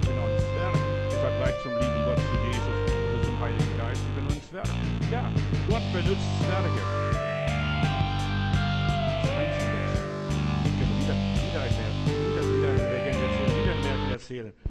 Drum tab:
HH |x-x-x-x-x-x-x-x-|x-x-x-x-x-x-----|x-x-x-x-x-x-x-x-|x-x-x-x-x-x-x-x-|
SD |----o-------o---|----o------oo-oo|----o-------o---|---oo-------oo--|
BD |o-o-----o----o--|o-o-----o-------|o-o-----o----o--|o-o-----o----o--|

HH |x-x-x-x-x-x-x-x-|
SD |----o-------o---|
BD |o-o-----o----o--|